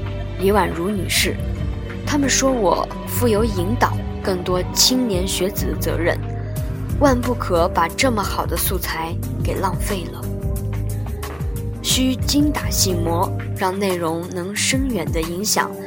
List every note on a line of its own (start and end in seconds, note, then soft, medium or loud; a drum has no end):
0.00 0.51 G1 medium
0.00 3.33 D#3 medium
0.00 1.11 A#3 medium
0.00 13.59 A#3 medium
0.00 1.11 D#4 medium
0.00 1.12 F4 medium
0.00 3.33 F4 medium
0.00 1.12 D5 medium
0.00 1.18 D5 loud
0.00 3.33 D5 medium
0.28 closed hi-hat medium
0.51 0.77 D2 medium
0.72 clap loud
0.72 closed hi-hat medium
0.96 1.08 G1 loud
1.15 1.99 A#3 medium
1.15 1.99 D#4 medium
1.15 2.00 F4 medium
1.15 2.93 A#4 loud
1.15 2.00 D5 medium
1.15 kick medium
1.15 closed hi-hat medium
1.40 kick loud
1.60 kick loud
1.60 closed hi-hat medium
2.04 3.02 G1 medium
2.04 2.41 A#3 medium
2.04 2.42 D#4 medium
2.04 2.42 F4 medium
2.04 2.42 C5 loud
2.04 closed hi-hat medium
2.49 clap loud
2.49 closed hi-hat medium
2.93 closed hi-hat medium
3.16 3.29 G1 medium
3.36 4.05 G#1 medium
3.36 6.86 D#3 medium
3.36 4.64 A#3 medium
3.36 6.86 C4 medium
3.36 4.64 D4 medium
3.36 4.65 C5 medium
3.36 6.86 G5 medium
3.36 4.65 G5 medium
3.36 kick loud
3.36 closed hi-hat medium
3.81 4.27 G#4 medium
3.81 closed hi-hat medium
4.05 4.30 D#2 medium
4.25 4.71 A#4 loud
4.25 clap loud
4.25 closed hi-hat medium
4.49 4.61 G#1 loud
4.69 5.52 A#3 medium
4.69 5.53 D#4 medium
4.69 5.53 G4 medium
4.69 5.53 C5 medium
4.69 5.15 D5 loud
4.69 closed hi-hat medium
5.13 6.03 D#5 loud
5.13 kick loud
5.13 closed hi-hat medium
5.57 6.55 G#1 medium
5.57 5.95 A#3 medium
5.57 5.95 D#4 medium
5.57 5.95 G4 medium
5.57 5.95 A#4 loud
5.57 kick loud
5.57 closed hi-hat medium
6.01 6.45 F5 loud
6.01 clap loud
6.01 closed hi-hat medium
6.46 6.60 D#5 loud
6.46 closed hi-hat medium
6.69 6.82 G#1 medium
6.89 7.58 G1 medium
6.89 10.39 D#3 medium
6.89 8.17 A#3 medium
6.89 8.17 D#4 medium
6.89 10.39 F4 medium
6.89 8.18 F4 medium
6.89 8.24 D5 loud
6.89 8.18 D5 medium
6.89 kick loud
6.89 closed hi-hat medium
7.34 closed hi-hat medium
7.58 7.83 D2 medium
7.78 clap loud
7.78 closed hi-hat medium
8.02 8.14 G1 loud
8.22 9.05 A#3 medium
8.22 9.05 D#4 medium
8.22 9.06 F4 medium
8.22 9.99 A#4 loud
8.22 9.06 D5 medium
8.22 kick medium
8.22 closed hi-hat medium
8.46 kick loud
8.66 kick loud
8.66 closed hi-hat medium
9.11 10.08 G1 medium
9.11 closed hi-hat medium
9.33 10.37 A#3 medium
9.33 10.38 D#4 medium
9.33 10.38 F4 medium
9.33 10.39 D#5 medium
9.55 clap loud
9.55 closed hi-hat medium
9.99 closed hi-hat medium
10.22 10.35 G1 medium
10.41 11.11 G#1 medium
10.41 13.59 D#3 medium
10.41 11.70 A#3 medium
10.41 13.59 C4 medium
10.41 11.70 D4 medium
10.41 11.71 C5 medium
10.41 13.59 G5 medium
10.41 11.71 G5 medium
10.41 kick loud
10.41 closed hi-hat medium
10.87 11.32 G#4 medium
10.87 closed hi-hat medium
11.11 11.36 D#2 medium
11.31 11.76 A#4 loud
11.31 clap loud
11.31 closed hi-hat medium
11.54 11.67 G#1 loud
11.74 12.58 A#3 medium
11.74 12.58 D#4 medium
11.74 12.59 G4 medium
11.74 12.59 C5 loud
11.74 12.20 D5 loud
11.74 closed hi-hat medium
12.19 13.09 D#5 loud
12.19 kick loud
12.19 closed hi-hat medium
12.63 13.59 G#1 medium
12.63 13.00 A#3 medium
12.63 13.01 D#4 medium
12.63 13.01 G4 medium
12.63 13.01 A#4 loud
12.63 kick loud
12.63 closed hi-hat medium
13.07 13.53 F5 loud
13.07 clap loud
13.07 closed hi-hat medium
13.51 13.59 D#5 loud
13.51 closed hi-hat medium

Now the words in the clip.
李婉如女士。他们说我负有引导更多青年学子的责任，万不可把这么好的素材给浪费了，需精打细磨，让内容能深远的影响